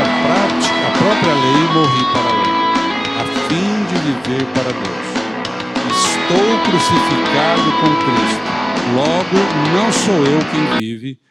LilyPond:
<<
  \new Staff \with { instrumentName = "Lead electric guitar" } { \time 4/4 \key e \major \tempo 4 = 200 e''2 e''4 r8 dis'8 | e'4. fis'4. e'4 | e'4. gis'2 r8 | r1 |
r2. r8 fis'8 | gis'4. e'8 e'2 | dis'8 cis'8 fis'8 e'2 r8 | r1 |
r2. r8 dis'8 | }
  \new Staff \with { instrumentName = "Distorted electric guitar" } { \clef bass \time 4/4 \key e \major <e gis b e'>2.~ <e gis b e'>8 <e gis b e'>8 | r1 | r1 | r1 |
r1 | <e gis b e'>2~ <e gis b e'>8 <e gis b e'>8 <e gis b e'>4 | <a, e a cis' e'>2~ <a, e a cis' e'>8 <a, e a cis' e'>8 <a, e a cis' e'>8 <gis, e gis b e'>8~ | <gis, e gis b e'>2 <gis, e gis b e'>8 <gis, e gis b e'>4 r8 |
<b, dis fis b dis'>2~ <b, dis fis b dis'>8 <b, dis fis b dis'>8 <b, dis fis b dis'>4 | }
  \new Staff \with { instrumentName = "Distorted electric guitar" } { \clef bass \time 4/4 \key e \major <e, b, e>4 <e, b, e>4 <e, b, e>4 <e, b, e>4 | r1 | r1 | r1 |
r1 | <e, b, e>4 <e, b,>8 r8 <e, b,>8 r8 <e, b, e>4 | <a, e a>4 <a, e>8 r8 <a, e>8 r8 <a, e a>8 r8 | <e, b, e>4 <e, b,>8 r8 <e, b,>8 r8 <e, b, e>4 |
<b, fis b>4 <b, fis>8 r8 <b, fis>8 r8 <b, fis b>4 | }
  \new Staff \with { instrumentName = "Overdriven electric guitar" } { \clef bass \time 4/4 \key e \major <e, b, e>4 <e, b, e>4 <e, b, e>4 <e, b, e>4 | r1 | r1 | r1 |
r1 | <e, b, e>4 <e, b,>8 r8 <e, b,>8 r8 <e, b, e>4 | <a, e a>4 <a, e>8 r8 <a, e>8 r8 <a, e a>8 r8 | <e, b, e>4 <e, b,>8 r8 <e, b,>8 r8 <e, b, e>4 |
<b, fis b>4 <b, fis>8 r8 <b, fis>8 r8 <b, fis b>4 | }
  \new Staff \with { instrumentName = "Picked electric bass" } { \clef bass \time 4/4 \key e \major e,,8 e,,8 e,,8 e,,8 e,,8 b,,8 e,,8 e,,8 | e,,8 e,,8 cis,8 e,,8 e,,4 e,,8 b,,8 | a,,8 a,,8 fis,8 a,,8 a,,4 a,,8 gis,,8 | gis,,8 gis,,8 fis,8 gis,,8 gis,,4 gis,,8 ais,,8 |
b,,8 b,,8 a,8 b,,8 b,,4 b,,8 b,,8 | e,,8 e,,8 cis,8 e,,8 e,,4 e,,8 b,,8 | a,,8 a,,8 fis,8 a,,8 a,,4 g,,8 gis,,8 | gis,,8 gis,,8 fis,8 gis,,8 gis,,4 gis,,8 gis,,8 |
b,,8 b,,8 a,8 b,,8 dis,4 r4 | }
  \new DrumStaff \with { instrumentName = "Drums" } \drummode { \time 4/4 <hho bd>4 <hho sn>8 bd8 <hho bd>4 <hho sn>8 sn8 | <cymc bd>4 <cymc sn>4 <cymc bd>8 bd8 <cymc sn>8 bd8 | <cymc bd>4 <cymc sn>4 <cymc bd>8 bd8 <cymc sn>8 <cymc bd>8 | cymc4 <cymc sn>4 <cymc bd>8 bd8 <cymc sn>8 bd8 |
<cymc bd>4 <cymc sn>4 <cymc bd>8 bd8 <cymc sn>8 bd8 | <cymc bd>4 <cymc sn>4 <cymc bd>8 bd8 <cymc sn>8 bd8 | <cymc bd>4 <cymc sn>4 <cymc bd>8 bd8 <cymc sn>8 bd8 | cymc4 <cymc sn>4 <cymc bd>8 bd8 <cymc sn>8 bd8 |
<cymc bd>4 <cymc sn>4 <cymc bd>8 bd8 r4 | }
>>